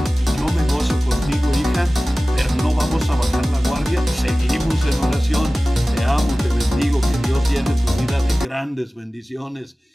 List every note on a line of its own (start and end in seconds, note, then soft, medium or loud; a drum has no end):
0.05 0.11 B3 loud
0.05 kick loud
0.05 closed hi-hat medium
0.05 ride medium
0.05 tambourine soft
0.17 snare medium
0.17 closed hi-hat medium
0.17 tambourine soft
0.27 0.36 B1 loud
0.27 0.30 A3 medium
0.27 0.35 B3 medium
0.27 0.35 D4 medium
0.27 0.35 F#4 loud
0.27 closed hi-hat medium
0.27 open hi-hat loud
0.27 mid tom medium
0.27 tambourine medium
0.38 0.46 F#1 medium
0.38 0.45 C#4 medium
0.38 closed hi-hat soft
0.38 tambourine soft
0.47 0.55 D4 loud
0.47 kick loud
0.47 snare loud
0.47 closed hi-hat medium
0.47 ride medium
0.47 tambourine soft
0.59 0.66 B3 loud
0.59 0.66 D4 medium
0.59 0.66 F#4 loud
0.59 closed hi-hat medium
0.59 mid tom medium
0.59 tambourine soft
0.69 0.78 B1 medium
0.69 0.76 B4 medium
0.69 closed hi-hat medium
0.69 open hi-hat medium
0.69 tambourine medium
0.80 0.88 B1 medium
0.80 0.87 B3 medium
0.80 closed hi-hat medium
0.80 tambourine soft
0.89 0.95 B3 loud
0.89 0.98 B3 medium
0.89 0.98 D4 medium
0.89 0.98 F#4 loud
0.89 kick loud
0.89 closed hi-hat medium
0.89 mid tom medium
0.89 ride medium
0.89 tambourine soft
1.01 snare soft
1.01 closed hi-hat soft
1.01 tambourine soft
1.11 1.20 F#1 loud
1.11 1.14 A3 medium
1.11 1.24 B3 medium
1.11 1.24 D4 medium
1.11 1.24 F#4 medium
1.11 closed hi-hat medium
1.11 open hi-hat loud
1.11 tambourine medium
1.22 1.31 F#1 medium
1.22 1.29 C#4 medium
1.22 closed hi-hat medium
1.22 mid tom medium
1.22 tambourine soft
1.32 1.40 D4 loud
1.32 kick loud
1.32 snare loud
1.32 closed hi-hat medium
1.32 ride medium
1.32 tambourine soft
1.43 1.55 B3 medium
1.43 1.55 D4 medium
1.43 1.55 F#4 medium
1.43 closed hi-hat soft
1.43 tambourine soft
1.53 1.63 B1 medium
1.53 1.61 B4 medium
1.53 closed hi-hat medium
1.53 open hi-hat medium
1.53 mid tom medium
1.53 tambourine medium
1.64 1.73 B1 medium
1.64 1.71 B3 medium
1.64 1.76 B3 medium
1.64 1.76 D4 medium
1.64 1.76 F#4 loud
1.64 snare medium
1.64 closed hi-hat medium
1.64 tambourine soft
1.74 1.80 B3 loud
1.74 kick loud
1.74 closed hi-hat medium
1.74 ride medium
1.74 tambourine soft
1.85 closed hi-hat medium
1.85 mid tom medium
1.85 tambourine soft
1.96 2.05 B1 medium
1.96 1.99 A3 medium
1.96 2.04 B3 medium
1.96 2.04 D4 medium
1.96 2.04 F#4 loud
1.96 closed hi-hat medium
1.96 open hi-hat loud
1.96 tambourine medium
2.06 2.15 B1 medium
2.06 2.14 C#4 medium
2.06 snare soft
2.06 closed hi-hat medium
2.06 tambourine soft
2.16 2.24 D4 loud
2.16 kick loud
2.16 snare loud
2.16 closed hi-hat medium
2.16 mid tom medium
2.16 ride medium
2.16 tambourine soft
2.28 2.35 B3 loud
2.28 2.35 D4 medium
2.28 2.35 F#4 loud
2.28 closed hi-hat medium
2.28 tambourine soft
2.37 2.47 F#1 medium
2.37 2.45 B4 medium
2.37 closed hi-hat medium
2.37 open hi-hat medium
2.37 tambourine medium
2.49 2.57 C#2 medium
2.49 2.56 B3 medium
2.49 closed hi-hat medium
2.49 mid tom medium
2.49 tambourine soft
2.59 2.64 B3 loud
2.59 2.67 B3 loud
2.59 2.67 D4 medium
2.59 2.67 F#4 loud
2.59 kick loud
2.59 closed hi-hat medium
2.59 ride medium
2.59 tambourine soft
2.70 closed hi-hat medium
2.70 tambourine soft
2.80 2.89 B1 loud
2.80 2.83 A3 medium
2.80 2.93 B3 medium
2.80 2.93 D4 medium
2.80 2.93 F#4 loud
2.80 closed hi-hat medium
2.80 open hi-hat loud
2.80 mid tom medium
2.80 tambourine medium
2.90 3.00 B1 medium
2.90 2.98 C#4 medium
2.90 snare soft
2.90 closed hi-hat soft
2.90 tambourine soft
3.01 3.09 D4 loud
3.01 kick loud
3.01 snare loud
3.01 closed hi-hat medium
3.01 ride medium
3.01 tambourine soft
3.12 3.24 B3 medium
3.12 3.24 D4 medium
3.12 3.24 F#4 medium
3.12 snare soft
3.12 closed hi-hat medium
3.12 mid tom medium
3.12 tambourine soft
3.22 3.32 D2 medium
3.22 3.30 B4 medium
3.22 closed hi-hat medium
3.22 open hi-hat medium
3.22 tambourine medium
3.33 3.42 D2 medium
3.33 3.40 B3 medium
3.33 3.46 B3 medium
3.33 3.45 D4 medium
3.33 3.46 F#4 loud
3.33 closed hi-hat medium
3.33 tambourine soft
3.43 3.49 B3 loud
3.43 kick loud
3.43 closed hi-hat medium
3.43 mid tom medium
3.43 ride medium
3.43 tambourine soft
3.54 snare medium
3.54 closed hi-hat medium
3.54 tambourine soft
3.65 3.74 B1 medium
3.65 3.68 A3 medium
3.65 3.73 B3 loud
3.65 3.73 D4 medium
3.65 3.73 F#4 loud
3.65 closed hi-hat medium
3.65 open hi-hat loud
3.65 tambourine medium
3.76 3.84 F#1 medium
3.76 3.83 C#4 medium
3.76 closed hi-hat medium
3.76 mid tom medium
3.76 tambourine soft
3.86 3.93 D4 loud
3.86 kick loud
3.86 snare loud
3.86 closed hi-hat medium
3.86 ride medium
3.86 tambourine soft
3.97 4.04 B3 loud
3.97 4.04 D4 medium
3.97 4.04 F#4 loud
3.97 closed hi-hat medium
3.97 tambourine soft
4.07 4.16 B1 medium
4.07 4.15 B4 medium
4.07 snare loud
4.07 closed hi-hat medium
4.07 open hi-hat medium
4.07 mid tom medium
4.07 tambourine medium
4.18 4.26 B1 medium
4.18 4.25 B3 medium
4.18 snare soft
4.18 closed hi-hat medium
4.18 tambourine soft
4.28 4.36 B3 loud
4.28 4.33 B3 loud
4.28 4.36 D4 medium
4.28 4.36 F#4 loud
4.28 kick loud
4.28 closed hi-hat medium
4.28 ride medium
4.28 tambourine soft
4.39 snare loud
4.39 closed hi-hat medium
4.39 mid tom medium
4.39 tambourine soft
4.49 4.58 B1 loud
4.49 4.52 A3 medium
4.49 4.62 B3 medium
4.49 4.62 D4 medium
4.49 4.62 F#4 loud
4.49 open hi-hat loud
4.49 tambourine medium
4.60 4.69 F#1 medium
4.60 4.67 C#4 medium
4.60 closed hi-hat medium
4.60 tambourine soft
4.70 4.78 D4 loud
4.70 kick loud
4.70 snare medium
4.70 closed hi-hat medium
4.70 mid tom medium
4.70 ride medium
4.70 tambourine soft
4.76 snare medium
4.76 closed hi-hat medium
4.81 4.93 B3 medium
4.81 4.93 D4 medium
4.81 4.93 F#4 medium
4.81 snare medium
4.81 closed hi-hat medium
4.81 tambourine soft
4.86 snare medium
4.86 closed hi-hat medium
4.91 5.01 B1 loud
4.91 4.99 B4 medium
4.91 closed hi-hat medium
4.91 open hi-hat medium
4.91 tambourine medium
5.02 5.11 B1 medium
5.02 5.11 B3 medium
5.02 5.09 B3 medium
5.02 5.11 D4 medium
5.02 5.11 F#4 loud
5.02 closed hi-hat medium
5.02 mid tom medium
5.02 tambourine soft
5.13 5.18 A#3 loud
5.13 kick loud
5.13 closed hi-hat medium
5.13 mid tom medium
5.13 ride medium
5.13 tambourine soft
5.24 closed hi-hat medium
5.24 tambourine soft
5.33 5.43 A#1 loud
5.33 5.37 G#3 medium
5.33 5.42 A#3 loud
5.33 5.42 C#4 medium
5.33 5.42 F4 loud
5.33 closed hi-hat medium
5.33 open hi-hat loud
5.33 tambourine medium
5.45 5.53 A#1 medium
5.45 5.52 C4 medium
5.45 snare soft
5.45 closed hi-hat medium
5.45 mid tom medium
5.45 tambourine soft
5.55 5.62 C#4 loud
5.55 kick loud
5.55 snare loud
5.55 closed hi-hat medium
5.55 ride medium
5.55 tambourine soft
5.66 5.73 A#3 loud
5.66 5.73 C#4 medium
5.66 5.73 F4 loud
5.66 closed hi-hat medium
5.66 tambourine soft
5.76 5.85 A#2 medium
5.76 5.84 A#4 medium
5.76 closed hi-hat medium
5.76 open hi-hat medium
5.76 mid tom medium
5.76 tambourine medium
5.87 5.95 C2 medium
5.87 5.94 A#3 medium
5.87 closed hi-hat medium
5.87 tambourine soft
5.97 6.02 A#3 loud
5.97 6.05 A#3 medium
5.97 6.05 C#4 medium
5.97 6.05 F4 loud
5.97 kick loud
5.97 closed hi-hat medium
5.97 ride medium
5.97 tambourine soft
6.08 closed hi-hat medium
6.08 mid tom medium
6.08 tambourine soft
6.18 6.27 A#1 loud
6.18 6.21 G#3 medium
6.18 6.31 A#3 medium
6.18 6.31 C#4 medium
6.18 6.31 F4 medium
6.18 closed hi-hat medium
6.18 open hi-hat loud
6.18 tambourine medium
6.29 6.38 A#1 medium
6.29 6.36 C4 medium
6.29 snare soft
6.29 closed hi-hat medium
6.29 tambourine soft
6.39 6.47 C#4 loud
6.39 kick loud
6.39 snare loud
6.39 closed hi-hat loud
6.39 closed hi-hat medium
6.39 mid tom medium
6.39 ride medium
6.39 tambourine soft
6.50 6.62 A#3 medium
6.50 6.62 C#4 medium
6.50 6.62 F4 medium
6.50 snare soft
6.50 closed hi-hat medium
6.50 tambourine soft
6.60 6.70 C#2 loud
6.60 6.68 A#4 medium
6.60 closed hi-hat medium
6.60 open hi-hat loud
6.60 tambourine medium
6.71 6.80 C#2 medium
6.71 6.78 A#3 medium
6.71 6.84 A#3 medium
6.71 6.84 C#4 medium
6.71 6.84 F4 loud
6.71 closed hi-hat medium
6.71 mid tom medium
6.71 tambourine soft
6.81 6.87 A#3 loud
6.81 kick loud
6.81 closed hi-hat medium
6.81 ride medium
6.81 tambourine soft
6.92 snare medium
6.92 closed hi-hat medium
6.92 tambourine soft
7.03 7.12 A#1 loud
7.03 7.06 G#3 medium
7.03 7.11 A#3 medium
7.03 7.11 C#4 medium
7.03 7.11 F4 loud
7.03 closed hi-hat medium
7.03 open hi-hat loud
7.03 mid tom medium
7.03 tambourine medium
7.14 7.22 A#2 medium
7.14 7.21 C4 medium
7.14 closed hi-hat medium
7.14 tambourine soft
7.24 7.31 C#4 loud
7.24 kick loud
7.24 snare loud
7.24 closed hi-hat medium
7.24 ride medium
7.24 tambourine soft
7.35 7.42 A#3 medium
7.35 7.42 C#4 medium
7.35 7.42 F4 loud
7.35 closed hi-hat medium
7.35 mid tom medium
7.35 tambourine soft
7.45 7.54 A#1 loud
7.45 7.53 A#4 medium
7.45 closed hi-hat medium
7.45 open hi-hat medium
7.45 tambourine medium
7.56 7.64 A#1 medium
7.56 7.63 A#3 medium
7.56 closed hi-hat medium
7.56 tambourine soft
7.66 7.71 A#3 loud
7.66 7.74 A#3 loud
7.66 7.74 C#4 medium
7.66 7.74 F4 loud
7.66 kick loud
7.66 closed hi-hat medium
7.66 mid tom medium
7.66 ride medium
7.66 tambourine soft
7.77 snare soft
7.77 closed hi-hat medium
7.77 tambourine soft
7.87 7.96 F2 loud
7.87 7.90 G#3 medium
7.87 8.00 A#3 medium
7.87 8.00 C#4 medium
7.87 8.00 F4 medium
7.87 closed hi-hat medium
7.87 open hi-hat loud
7.87 tambourine medium
7.98 8.07 A#2 medium
7.98 8.05 C4 medium
7.98 closed hi-hat medium
7.98 mid tom medium
7.98 tambourine soft
8.08 8.16 C#4 loud
8.08 kick loud
8.08 snare loud
8.08 closed hi-hat medium
8.08 ride medium
8.08 tambourine soft
8.19 8.31 A#3 medium
8.19 8.31 C#4 medium
8.19 8.31 F4 medium
8.19 closed hi-hat medium
8.19 tambourine soft
8.29 8.39 A#1 medium
8.29 8.37 A#4 medium
8.29 closed hi-hat medium
8.29 open hi-hat medium
8.29 mid tom medium
8.29 tambourine medium
8.40 8.45 A#1 medium
8.40 8.45 A#3 medium
8.40 8.45 C#4 medium
8.40 8.45 F4 loud
8.40 snare medium
8.40 closed hi-hat medium
8.40 tambourine soft